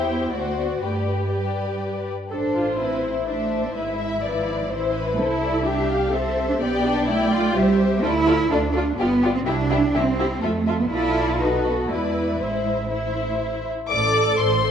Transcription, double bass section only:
0, 0, Header, 1, 2, 480
1, 0, Start_track
1, 0, Key_signature, 0, "minor"
1, 0, Tempo, 492207
1, 804, Time_signature, 3, 2, 24, 8
1, 2726, Tempo, 477707
1, 10406, Tempo, 492611
1, 14558, End_track
2, 0, Start_track
2, 0, Title_t, "Double bass section"
2, 0, Program_c, 0, 48
2, 0, Note_on_c, 0, 40, 60
2, 284, Note_off_c, 0, 40, 0
2, 320, Note_on_c, 0, 38, 51
2, 803, Note_off_c, 0, 38, 0
2, 805, Note_on_c, 0, 43, 46
2, 2032, Note_off_c, 0, 43, 0
2, 2265, Note_on_c, 0, 33, 53
2, 3649, Note_off_c, 0, 33, 0
2, 3692, Note_on_c, 0, 32, 56
2, 4625, Note_off_c, 0, 32, 0
2, 4642, Note_on_c, 0, 33, 54
2, 5123, Note_off_c, 0, 33, 0
2, 5126, Note_on_c, 0, 36, 61
2, 6554, Note_off_c, 0, 36, 0
2, 6561, Note_on_c, 0, 35, 71
2, 7497, Note_off_c, 0, 35, 0
2, 7509, Note_on_c, 0, 36, 71
2, 7990, Note_off_c, 0, 36, 0
2, 7995, Note_on_c, 0, 38, 85
2, 8415, Note_off_c, 0, 38, 0
2, 8477, Note_on_c, 0, 38, 79
2, 8898, Note_off_c, 0, 38, 0
2, 8944, Note_on_c, 0, 31, 73
2, 9374, Note_off_c, 0, 31, 0
2, 9435, Note_on_c, 0, 36, 87
2, 9862, Note_off_c, 0, 36, 0
2, 9912, Note_on_c, 0, 36, 74
2, 10344, Note_off_c, 0, 36, 0
2, 10403, Note_on_c, 0, 41, 69
2, 10821, Note_off_c, 0, 41, 0
2, 10879, Note_on_c, 0, 35, 68
2, 11791, Note_off_c, 0, 35, 0
2, 11831, Note_on_c, 0, 40, 56
2, 12316, Note_off_c, 0, 40, 0
2, 12317, Note_on_c, 0, 33, 52
2, 13577, Note_off_c, 0, 33, 0
2, 13789, Note_on_c, 0, 33, 77
2, 14202, Note_off_c, 0, 33, 0
2, 14259, Note_on_c, 0, 33, 76
2, 14558, Note_off_c, 0, 33, 0
2, 14558, End_track
0, 0, End_of_file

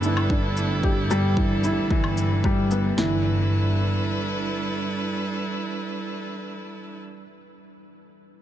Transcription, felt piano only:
0, 0, Header, 1, 2, 480
1, 0, Start_track
1, 0, Key_signature, 1, "major"
1, 0, Tempo, 535714
1, 751, Time_signature, 4, 2, 24, 8
1, 7543, End_track
2, 0, Start_track
2, 0, Title_t, "Felt piano"
2, 0, Program_c, 0, 0
2, 0, Control_c, 0, 64, 127
2, 0, Note_on_c, 0, 52, 102
2, 0, Note_on_c, 0, 55, 109
2, 0, Note_on_c, 0, 59, 82
2, 0, Note_on_c, 0, 62, 88
2, 34, Note_on_c, 0, 64, 74
2, 260, Note_off_c, 0, 64, 0
2, 272, Note_off_c, 0, 62, 0
2, 272, Note_on_c, 0, 62, 77
2, 499, Note_off_c, 0, 62, 0
2, 750, Note_on_c, 0, 67, 83
2, 887, Note_off_c, 0, 67, 0
2, 992, Note_off_c, 0, 55, 0
2, 992, Note_on_c, 0, 55, 102
2, 1219, Note_off_c, 0, 55, 0
2, 1232, Note_off_c, 0, 52, 0
2, 1232, Note_on_c, 0, 52, 76
2, 1459, Note_off_c, 0, 52, 0
2, 1472, Note_on_c, 0, 64, 81
2, 1699, Note_off_c, 0, 64, 0
2, 1710, Note_on_c, 0, 52, 106
2, 1938, Note_off_c, 0, 52, 0
2, 2194, Note_on_c, 0, 55, 95
2, 2420, Note_off_c, 0, 55, 0
2, 2430, Note_off_c, 0, 59, 0
2, 2430, Note_on_c, 0, 59, 77
2, 2658, Note_off_c, 0, 59, 0
2, 2670, Note_on_c, 0, 52, 97
2, 2684, Control_c, 0, 64, 0
2, 2846, Control_c, 0, 64, 127
2, 2894, Note_off_c, 0, 52, 0
2, 7543, End_track
0, 0, End_of_file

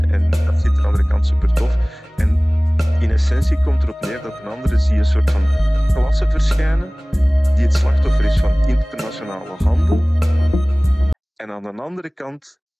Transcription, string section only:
0, 0, Header, 1, 2, 480
1, 0, Start_track
1, 0, Tempo, 618557
1, 1695, Time_signature, 4, 2, 24, 8
1, 8635, End_track
2, 0, Start_track
2, 0, Title_t, "String section"
2, 0, Program_c, 0, 48
2, 0, Note_on_c, 0, 51, 72
2, 0, Note_on_c, 0, 61, 72
2, 0, Note_on_c, 0, 63, 73
2, 0, Note_on_c, 0, 66, 81
2, 0, Note_on_c, 0, 72, 71
2, 0, Note_on_c, 0, 77, 69
2, 153, Note_on_c, 0, 70, 83
2, 986, Note_off_c, 0, 61, 0
2, 1313, Note_off_c, 0, 72, 0
2, 3616, Note_off_c, 0, 51, 0
2, 3616, Note_off_c, 0, 66, 0
2, 3616, Note_on_c, 0, 49, 73
2, 3861, Note_on_c, 0, 61, 73
2, 4693, Note_off_c, 0, 70, 0
2, 4786, Note_on_c, 0, 72, 73
2, 7455, Note_off_c, 0, 49, 0
2, 7455, Note_off_c, 0, 63, 0
2, 7455, Note_off_c, 0, 77, 0
2, 7456, Note_on_c, 0, 51, 74
2, 7518, Note_on_c, 0, 63, 85
2, 7602, Note_on_c, 0, 66, 73
2, 7968, Note_on_c, 0, 77, 79
2, 8206, Note_off_c, 0, 72, 0
2, 8291, Note_on_c, 0, 70, 78
2, 8318, Note_off_c, 0, 61, 0
2, 8635, Note_off_c, 0, 51, 0
2, 8635, Note_off_c, 0, 63, 0
2, 8635, Note_off_c, 0, 66, 0
2, 8635, Note_off_c, 0, 70, 0
2, 8635, Note_off_c, 0, 77, 0
2, 8635, End_track
0, 0, End_of_file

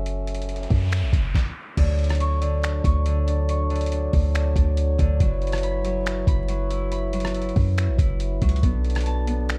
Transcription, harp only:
0, 0, Header, 1, 2, 480
1, 0, Start_track
1, 0, Tempo, 428571
1, 67, Time_signature, 4, 2, 24, 8
1, 10733, End_track
2, 0, Start_track
2, 0, Title_t, "Harp"
2, 0, Program_c, 0, 46
2, 1986, Note_on_c, 0, 50, 86
2, 2467, Note_on_c, 0, 85, 90
2, 2690, Note_off_c, 0, 50, 0
2, 2703, Note_on_c, 0, 50, 89
2, 3183, Note_off_c, 0, 85, 0
2, 3187, Note_on_c, 0, 85, 88
2, 3412, Note_off_c, 0, 50, 0
2, 3425, Note_on_c, 0, 50, 92
2, 3662, Note_on_c, 0, 62, 86
2, 3901, Note_off_c, 0, 85, 0
2, 3905, Note_on_c, 0, 85, 83
2, 4134, Note_off_c, 0, 50, 0
2, 4148, Note_on_c, 0, 50, 87
2, 4383, Note_off_c, 0, 62, 0
2, 4388, Note_on_c, 0, 62, 79
2, 5103, Note_off_c, 0, 62, 0
2, 5108, Note_on_c, 0, 62, 77
2, 5346, Note_off_c, 0, 85, 0
2, 5568, Note_off_c, 0, 50, 0
2, 5582, Note_on_c, 0, 50, 99
2, 5833, Note_on_c, 0, 54, 86
2, 5883, Note_off_c, 0, 50, 0
2, 6306, Note_on_c, 0, 83, 90
2, 6535, Note_off_c, 0, 54, 0
2, 6548, Note_on_c, 0, 54, 85
2, 7021, Note_off_c, 0, 83, 0
2, 7026, Note_on_c, 0, 83, 91
2, 7250, Note_off_c, 0, 54, 0
2, 7264, Note_on_c, 0, 54, 87
2, 7511, Note_on_c, 0, 64, 83
2, 7740, Note_off_c, 0, 83, 0
2, 7745, Note_on_c, 0, 83, 89
2, 7975, Note_off_c, 0, 54, 0
2, 7988, Note_on_c, 0, 54, 86
2, 8219, Note_off_c, 0, 64, 0
2, 8223, Note_on_c, 0, 64, 76
2, 8243, Note_off_c, 0, 62, 0
2, 8939, Note_off_c, 0, 64, 0
2, 8943, Note_on_c, 0, 64, 81
2, 9259, Note_off_c, 0, 83, 0
2, 9414, Note_off_c, 0, 54, 0
2, 9428, Note_on_c, 0, 54, 88
2, 9670, Note_on_c, 0, 59, 90
2, 9723, Note_off_c, 0, 54, 0
2, 10150, Note_on_c, 0, 81, 90
2, 10382, Note_off_c, 0, 59, 0
2, 10386, Note_on_c, 0, 59, 83
2, 10733, Note_off_c, 0, 59, 0
2, 10733, Note_off_c, 0, 64, 0
2, 10733, Note_off_c, 0, 81, 0
2, 10733, End_track
0, 0, End_of_file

